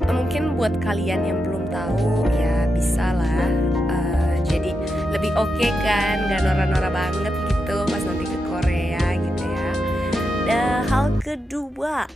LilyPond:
<<
  \new Staff \with { instrumentName = "Trumpet" } { \time 6/8 \key f \dorian \tempo 4. = 53 r2. | r2. | r8 ees''4 aes''8 g''8 f''8 | ees''2 r4 |
r8 c''4 ees''4 r8 | }
  \new Staff \with { instrumentName = "Grand piano" } { \time 6/8 \key f \dorian << { r2 r16 <c'' f''>16 <d'' g''>16 <ees'' a''>16~ | <ees'' a''>16 r4. r16 <g'' bes'' c'''>16 <f'' bes''>16 <d'' f'' g''>16 <c'' f''>16~ | <c'' f''>16 r2 r8. | r2 g''8 f''8 |
r2. | } \\ { <ees' f' a' ces'' c''>4~ <ees' f' a' ces'' c''>16 r16 <ees' f' aes' a' ees''>4~ <ees' f' aes' a' ees''>16 r16 | <d' f' bes' c'' d''>4~ <d' f' bes' c'' d''>16 r16 <c' d' f' bes' c''>4~ <c' d' f' bes' c''>16 r16 | <ees' ges' g' bes' ees''>4~ <ees' ges' g' bes' ees''>16 r16 <g ees' bes' des''>4~ <g ees' bes' des''>16 r16 | <ees' aes' bes' ces''>4~ <ees' aes' bes' ces''>16 r16 <ees' aes' bes' ees''>4~ <ees' aes' bes' ees''>16 r16 |
<ees' f' g' aes' c''>4~ <ees' f' g' aes' c''>16 r16 <ees' f' aes' bes'>4~ <ees' f' aes' bes'>16 r16 | } >> }
  \new Staff \with { instrumentName = "Grand piano" } { \clef bass \time 6/8 \key f \dorian r2. | bes,4. r4. | ees4. g,4. | ees4. r4. |
r2. | }
  \new Staff \with { instrumentName = "Tonewheel organ" } { \time 6/8 \key f \dorian f'2.~ | f'2. | g2. | aes'2. |
f'2. | }
  \new Staff \with { instrumentName = "Tonewheel organ" } { \clef bass \time 6/8 \key f \dorian << { <a c'>2. | f2. | ees'4. des'4. | ces'2. |
<aes c'>2. | } \\ { ees2. | d2. | ees4. ees4. | ees2.~ |
ees2. | } >> }
  \new Staff \with { instrumentName = "Upright bass" } { \clef bass \time 6/8 \key f \dorian f,2~ f,8 a,,8 | bes,,2~ bes,,8 d,8 | ees,4. g,,4 des,8 | ees,2~ ees,8 ees,8 |
f,2~ f,8 aes,,8 | }
  \new DrumStaff \with { instrumentName = "Drums" } \drummode { \time 6/8 r4. r4. | r4. r4. | <hh bd>8 hh8 hh8 <hh sn>8 hh8 hh8 | <hh bd>8 hh8 <hh bd>8 <hh sn>8 hh8 <hh bd>8 |
<hh bd>8 hh8 hh8 <hh sn>8 hh8 hh8 | }
>>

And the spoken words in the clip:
mungkin buat kalian yang belum tahu ya bisa lah uh, jadi lebih oke okay kan gak nora-nora banget gitu pas nanti ke Korea gitu ya. Uh, hal kedua